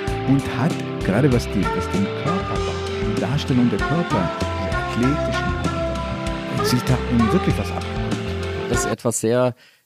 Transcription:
Already playing: overdriven electric guitar G3 D4 E4, sitar G4, tonewheel organ G4 D5 E5 C6
0.07 picked electric bass A1, overdriven electric guitar C3, kick, closed hi-hat
0.39 overdriven electric guitar E3, closed hi-hat
0.54 picked electric bass C3
0.70 overdriven electric guitar E3, snare, closed hi-hat
1.01 picked electric bass G2, overdriven electric guitar G3, kick, closed hi-hat
1.32 picked electric bass C2, overdriven electric guitar E4, kick, closed hi-hat
1.63 overdriven electric guitar D4, sitar A4, kick, closed hi-hat
1.78 picked electric bass E2, snare
1.93 picked electric bass A2, overdriven electric guitar E4, snare, closed hi-hat
2.24 picked electric bass G2, overdriven electric guitar D4, sitar G4, snare
2.40 floor tom
2.54 picked electric bass F2, overdriven electric guitar F3, tonewheel organ G3 C5 G5 A5, kick, crash
2.87 overdriven electric guitar A3, ride
3.02 picked electric bass A2, kick, snare
3.17 overdriven electric guitar F3, snare, ride
3.33 picked electric bass F2
3.47 overdriven electric guitar A3, ride
3.64 picked electric bass F3
3.79 overdriven electric guitar C4, sitar F4, kick, ride
4.10 picked electric bass D2, overdriven electric guitar A3, sitar E4, ride
4.40 picked electric bass F2, overdriven electric guitar C4, snare, ride
4.72 picked electric bass C2, overdriven electric guitar C3, sitar F4, tonewheel organ C5 E5 C6, kick, ride
5.03 picked electric bass C2, overdriven electric guitar C3, sitar E4, ride
5.33 overdriven electric guitar E3, sitar F4, ride
5.49 picked electric bass E2, kick
5.64 overdriven electric guitar E3, sitar E4, snare, ride
5.80 picked electric bass C2
5.94 overdriven electric guitar G3, ride
6.11 picked electric bass C3
6.26 overdriven electric guitar C4, kick, ride
6.57 picked electric bass A1, overdriven electric guitar G3, sitar A4, ride
6.88 picked electric bass C2, overdriven electric guitar C4, snare, ride
7.19 picked electric bass E2, overdriven electric guitar G4, sitar G4, ride
7.49 picked electric bass F2, overdriven electric guitar F3, tonewheel organ F5 A5, kick, ride
7.80 overdriven electric guitar A3, ride
7.96 picked electric bass A2, kick
8.11 overdriven electric guitar F3, snare, ride
8.27 picked electric bass F2
8.42 overdriven electric guitar A3, ride
8.57 picked electric bass F3
8.73 overdriven electric guitar C4, sitar F4, kick, ride

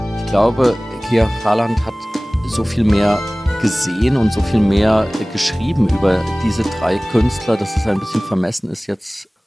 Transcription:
Already playing: fingered electric bass A1, horn section E3 D4 A4, tine electric piano A3 E4 G4 A4 C5 D5, string section G4 G5
0.28 closed hi-hat
0.64 string section B4 B5, snare, clap, closed hi-hat
1.01 string section A4 A5, flute A5, muted fingered electric bass stroke, closed hi-hat
1.21 fingered electric bass B1, kick
1.40 closed hi-hat
1.77 flute C6, kick, closed hi-hat
2.15 snare, clap, closed hi-hat
2.34 fingered electric bass A1, kick
2.50 fingered electric bass E1, tine electric piano A3 E4 G4 B4 C5 D5, flute D6, closed hi-hat
2.70 closed hi-hat
2.85 tine electric piano E3 E4 A4, string section C5 C6
2.89 fingered electric bass F#1, horn section E3 C4 A4, tine electric piano C5 E5, flute E6, kick, closed hi-hat
3.10 closed hi-hat
3.27 closed hi-hat
3.46 string section B4 B5, flute F#6, kick
3.65 string section A4 A5, snare, clap, closed hi-hat
4.01 string section G4 G5, muted fingered electric bass stroke, kick, closed hi-hat
4.22 fingered electric bass E1
4.36 horn section D#3 D4 G4, tine electric piano F3 C4 D#4, kick
4.40 fingered electric bass F1, tine electric piano G4 A4 D5, closed hi-hat
4.77 fingered electric bass F1, string section F4 F5, kick, closed hi-hat
4.96 clean electric guitar D#4 C5
5.14 clean electric guitar D#4 B4, snare, clap, closed hi-hat
5.34 clean electric guitar C4 A4
5.53 fingered electric bass F1, closed hi-hat
5.85 tine electric piano E3 E4
5.89 fingered electric bass E1, horn section D3 B3 G4, tine electric piano D4 G4 D5, string section G4 G5, flute B5, kick, closed hi-hat
6.27 closed hi-hat
6.64 string section B4 B5, flute A5, snare, clap, closed hi-hat
7.02 string section A4 A5, muted fingered electric bass stroke, closed hi-hat
7.21 fingered electric bass F#1, kick
7.40 flute G5, closed hi-hat
7.77 kick, closed hi-hat
7.96 flute D6
8.14 snare, clap, closed hi-hat

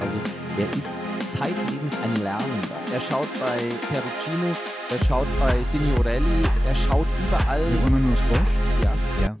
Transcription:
Already playing: analog synth pad F2 C3 G#3 F4, supersaw synth G#3 C4 F4 G#4 F5, riser
0.01 grand piano F3 G#3 C4 A#4, cross-stick, open hi-hat
0.13 closed hi-hat
0.25 supersaw synth G#3 C4 F4 G#4 D#5, kick, snare, closed hi-hat
0.37 closed hi-hat
0.48 grand piano F3 G#3 C4 G#4, supersaw synth G#3 C4 F4 G#4 D#5, open hi-hat
0.61 closed hi-hat
0.73 kick, snare, closed hi-hat
0.84 grand piano F3 G#3 C4 G5, cross-stick, closed hi-hat
0.97 open hi-hat
1.09 closed hi-hat
1.20 grand piano F3 G#3 C4 G#4, supersaw synth G#3 C4 F4 G#4 C5, kick, snare, closed hi-hat
1.32 closed hi-hat
1.44 snare, open hi-hat
1.56 grand piano F3 G#3 C4 G#4, supersaw synth G#3 C4 F4 G#4 C5, closed hi-hat
1.68 supersaw synth G#3 C4 G#4, kick, snare, closed hi-hat
1.80 closed hi-hat
1.91 grand piano F3 G#3 C4 A#4, snare, open hi-hat
2.04 closed hi-hat
2.16 supersaw synth G#3 C4 F4 G#4 D#5, kick, snare, closed hi-hat
2.28 closed hi-hat
2.39 grand piano F3 G#3 C4 G#4, supersaw synth G#3 C4 F4 G#4 D#5, snare, open hi-hat
2.51 closed hi-hat
2.63 kick, snare, closed hi-hat
2.75 grand piano F3 G#3 C4 G5, closed hi-hat
2.87 snare, open hi-hat
2.99 closed hi-hat
3.10 grand piano F3 G#3 C4 G#4, supersaw synth G#3 C4 F4 G#4 C5, kick, snare, closed hi-hat
3.23 snare, closed hi-hat
3.35 snare, open hi-hat
3.46 grand piano F3 G#3 C4 G#4, supersaw synth G#3 C4 F4 G#4 C5, snare, closed hi-hat
3.58 supersaw synth G#3 C4 F4 G#4 F5, kick, snare, closed hi-hat
3.71 snare, closed hi-hat
3.82 grand piano F3 G#3 C4 A#4, snare, open hi-hat
3.94 snare, closed hi-hat
4.06 supersaw synth G#3 C4 F4 G#4 D#5
4.30 supersaw synth G#3 C4 F4 G#4 D#5
4.54 snare
4.66 snare
4.90 snare
5.01 sub bass F1, supersaw synth G#3 C4 F4 G#4 C5, analog synth pad G#3 C4 F4, kick, closed hi-hat, crash, impact
5.13 closed hi-hat
5.25 open hi-hat
5.37 sub bass F1, supersaw synth G#3 C4 F4 G#4 C5, closed hi-hat
5.49 sub bass F1, supersaw synth G#3 G#4, kick, clap, closed hi-hat
5.61 closed hi-hat
5.73 open hi-hat
5.85 closed hi-hat
5.97 sub bass F1, supersaw synth G#3 C4 F4 G#4 D#5, kick, closed hi-hat
6.09 closed hi-hat
6.20 sub bass F1, supersaw synth G#3 C4 F4 G#4 D#5, open hi-hat
6.33 closed hi-hat
6.44 kick, clap, closed hi-hat
6.56 cross-stick, closed hi-hat
6.68 open hi-hat
6.80 closed hi-hat
6.92 sub bass F1, supersaw synth G#3 C4 F4 G#4 C5, kick, closed hi-hat
7.04 closed hi-hat
7.16 open hi-hat
7.28 sub bass F1, supersaw synth G#3 C4 F4 G#4 C5, closed hi-hat
7.39 sub bass F1, supersaw synth G#3 C4 F4 G#4 F5, kick, clap, closed hi-hat
7.52 closed hi-hat
7.64 open hi-hat
7.75 closed hi-hat
7.87 sub bass F1, supersaw synth G#3 C4 F4 G#4 D#5, kick, closed hi-hat
7.99 closed hi-hat
8.11 sub bass F1, supersaw synth G#3 C4 F4 G#4 D#5, open hi-hat
8.23 closed hi-hat
8.35 kick, clap, closed hi-hat
8.47 cross-stick, closed hi-hat
8.59 open hi-hat
8.71 closed hi-hat
8.82 sub bass F1, supersaw synth G#3 C4 F4 G#4 C5, kick, closed hi-hat
8.94 closed hi-hat
9.06 open hi-hat
9.18 sub bass F1, supersaw synth G#3 C4 F4 G#4 C5, closed hi-hat

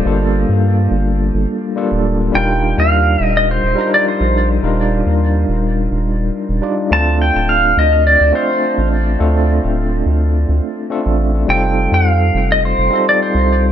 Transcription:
Already playing: tine electric piano G3 A#3 D4 F4 A4
0.05 analog synth bass G1, tine electric piano G3 A#3 D4 F4 A4
0.49 analog synth bass G2
0.91 analog synth bass G1
1.34 analog synth bass G1
1.76 tine electric piano G3 A#3 D4 F4 A4
1.92 analog synth bass D1
2.32 analog synth bass D#1, tine electric piano G3 D4 D#4 F4 A#4, pedal steel guitar G5
2.78 analog synth bass D#2, pedal steel guitar F5
3.20 analog synth bass D#1
3.25 pedal steel guitar D#5
3.37 pedal steel guitar D#5
3.51 pedal steel guitar C5
3.64 analog synth bass D#1
3.75 tine electric piano G3 D4 D#4 F4 A#4
3.94 pedal steel guitar D5
4.08 pedal steel guitar C5
4.21 analog synth bass A#1
4.62 analog synth bass D#1, tine electric piano G3 D4 D#4 F4 A#4
5.06 analog synth bass D#2
5.49 analog synth bass D#1
5.91 analog synth bass D#1
6.49 analog synth bass D#1
6.62 tine electric piano G3 D4 D#4 F4 D5
6.90 analog synth bass D2, tine electric piano A3 C4 D4 F4 A4, pedal steel guitar A5
7.22 pedal steel guitar G5
7.35 analog synth bass D1
7.49 pedal steel guitar F5
7.77 analog synth bass D2, pedal steel guitar D#5
8.07 pedal steel guitar D5
8.21 analog synth bass D2
8.32 tine electric piano A3 C4 D4 F4 A4, pedal steel guitar C5
8.78 analog synth bass A1
9.18 analog synth bass D2, tine electric piano A3 C4 D4 F4 A4
9.64 analog synth bass D1
10.06 analog synth bass D2
10.49 analog synth bass D2
10.90 tine electric piano A3 C4 D4 F4 A4
11.06 analog synth bass A1
11.47 analog synth bass F1, tine electric piano G3 C4 D#4 F4 A4, pedal steel guitar G5
11.92 analog synth bass F2, pedal steel guitar F5
12.34 analog synth bass F1
12.52 pedal steel guitar D#5
12.65 pedal steel guitar C5
12.78 analog synth bass F1
12.90 tine electric piano G3 C4 D#4 F4 A4
13.09 pedal steel guitar D5
13.23 pedal steel guitar C5
13.35 analog synth bass C2

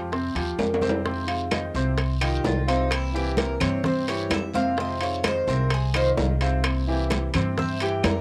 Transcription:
Already playing: upright bass F2, nylon-string guitar F3 G#3 C4 G4
0.11 grand piano C3 C4 C5, muted nylon-string guitar stroke, high bongo, high conga, long guiro
0.35 upright bass D#2, grand piano F3 F4 G4, high conga, high timbale
0.58 upright bass F2, nylon-string guitar F3 G#3 C4 G4, high bongo, low bongo, high conga, high timbale, short guiro, claves
0.74 high timbale
0.81 grand piano C3 C4 C5, nylon-string guitar F3 G#3 C4 G4, high bongo, high conga, short guiro
0.89 low timbale
1.04 nylon-string guitar C3 D#3 G#3 C4 F4, grand piano C3 C4 C5, high bongo, high conga, long guiro
1.27 nylon-string guitar D#3 G#3 C4 F4, high conga, high timbale
1.51 nylon-string guitar D#3 G#3 C4 F4, grand piano D#3 D#4 F4, high bongo, high conga, high timbale, low timbale, short guiro, claves
1.74 upright bass C2, grand piano C3 C4 C5, high bongo, high conga, short guiro
1.98 muted nylon-string guitar stroke, high bongo, high conga, high timbale, long guiro
2.21 grand piano D#3 D#4 F4, cuban tres G4, high bongo, high conga, high timbale, claves
2.44 upright bass C2, nylon-string guitar D#3 G#3 C4 F4, cuban tres F4, high bongo, low bongo, high conga, low timbale, short guiro
2.67 grand piano C3 C4 C5, nylon-string guitar D#3 G#3 C4 F4, cuban tres D#4, high bongo, high conga, high timbale, short guiro
2.90 nylon-string guitar C3 E3 A#3 C4 E4, cuban tres E4, high bongo, high conga, high timbale, long guiro, claves
3.14 grand piano E3 E4 G4, nylon-string guitar E3 A#3 C4 E4, cuban tres G4, high conga
3.37 nylon-string guitar E3 A#3 C4 E4, cuban tres A#4, high bongo, high conga, high timbale, low timbale, short guiro
3.60 upright bass G2, grand piano C3 C4 C5, cuban tres C#5, high bongo, high conga, low conga, high timbale, short guiro, claves
3.84 grand piano C3 C4 C5, cuban tres C5, high bongo, high conga, low conga, long guiro
4.07 grand piano E3 E4 G4, cuban tres C#5, high bongo, high conga, high timbale
4.30 upright bass F2, nylon-string guitar E3 A#3 C4 E4, cuban tres E5, high bongo, low bongo, high conga, high timbale, low timbale, short guiro, claves
4.54 grand piano C3 C4 C5, nylon-string guitar E3 A#3 C4 E4, cuban tres F5, high bongo, high conga, short guiro
4.77 nylon-string guitar C3 D#3 G#3 C4 F4, grand piano C3 C4 C5, cuban tres D#5, high bongo, high conga, long guiro
5.01 nylon-string guitar D#3 G#3 C4 F4, cuban tres C#5, high conga, high timbale
5.24 nylon-string guitar D#3 G#3 C4 F4, grand piano D#3 D#4 F4, cuban tres C5, high bongo, high conga, high timbale, low timbale, short guiro, claves
5.47 upright bass C2, grand piano C3 C4 C5, cuban tres A#4, high bongo, high conga, short guiro
5.70 cuban tres G#4, muted nylon-string guitar stroke, high bongo, high conga, high timbale, long guiro
5.94 grand piano D#3 D#4 F4, cuban tres C5, high bongo, high conga, high timbale, claves
6.17 upright bass C2, nylon-string guitar D#3 G#3 C4 F4, high bongo, low bongo, high conga, low timbale, short guiro
6.41 grand piano C3 C4 C5, nylon-string guitar D#3 G#3 C4 F4, high bongo, high conga, high timbale, short guiro
6.64 nylon-string guitar C3 E3 A#3 C4 E4, high bongo, high conga, high timbale, long guiro, claves
6.87 grand piano E3 E4 G4, nylon-string guitar E3 A#3 C4 E4, high conga
7.10 nylon-string guitar A#3 C4 E4, high bongo, high conga, high timbale, low timbale, short guiro
7.34 upright bass G2, grand piano C3 C4 C5, high bongo, high conga, low conga, high timbale, short guiro, claves
7.57 grand piano C3 C4 C5, cuban tres E5, muted nylon-string guitar stroke, high bongo, high conga, low conga, long guiro
7.80 grand piano E3 E4 G4, cuban tres G4, high bongo, high conga, high timbale
8.02 upright bass F2, nylon-string guitar E3 A#3 C4 E4, cuban tres A#4, high bongo, low bongo, high conga, high timbale, low timbale, short guiro, claves

